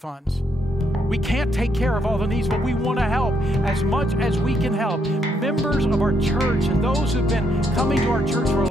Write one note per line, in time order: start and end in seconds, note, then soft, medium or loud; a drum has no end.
0.26 1.23 F1 medium
0.26 8.68 D#3 medium
0.26 8.68 G#3 medium
0.26 5.68 G4 medium
0.26 shaker soft
0.47 shaker soft
0.81 high conga medium
0.81 shaker medium
0.95 finger snap medium
1.15 shaker soft
1.29 1.97 A#1 medium
1.29 high conga soft
1.49 shaker medium
1.64 shaker soft
1.83 high conga medium
1.83 shaker soft
1.97 2.77 F1 medium
2.17 shaker medium
2.32 high conga medium
2.32 shaker soft
2.51 finger snap medium
2.51 low conga medium
2.85 high conga medium
2.85 shaker medium
2.99 3.96 F1 medium
2.99 shaker medium
3.20 shaker soft
3.54 high conga medium
3.54 low conga medium
3.54 shaker medium
3.68 finger snap medium
3.68 shaker soft
3.88 shaker soft
4.01 4.64 A#1 medium
4.22 shaker medium
4.37 shaker soft
4.55 high conga medium
4.55 shaker soft
4.90 shaker medium
5.04 high conga medium
5.04 shaker medium
5.23 finger snap medium
5.23 shaker soft
5.58 high conga medium
5.58 low conga medium
5.58 shaker medium
5.70 6.69 F1 medium
5.70 7.72 G#3 medium
5.70 7.73 C4 medium
5.70 7.74 D#4 medium
5.70 8.68 F4 medium
5.70 shaker soft
5.75 7.75 G4 medium
5.92 shaker soft
6.26 high conga medium
6.26 shaker medium
6.41 finger snap medium
6.41 shaker soft
6.61 shaker soft
6.74 7.42 A#1 medium
6.74 high conga medium
6.95 shaker medium
7.09 shaker medium
7.29 high conga medium
7.29 shaker soft
7.42 8.23 F1 medium
7.63 shaker medium
7.76 8.41 G#3 medium
7.76 8.42 C4 medium
7.76 8.42 D#4 medium
7.76 8.42 G4 loud
7.76 high conga medium
7.76 shaker medium
7.97 finger snap medium
7.97 low conga medium
7.97 shaker soft
8.31 high conga medium
8.31 shaker medium
8.43 8.68 F1 medium
8.43 8.68 G#3 medium
8.43 8.68 C4 medium
8.43 8.68 D#4 medium
8.43 shaker medium
8.48 8.68 G4 medium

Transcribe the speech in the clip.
funds we can't take care of all the needs, but we want to help as much as we can help. Members of our church and those who've been coming to our church for a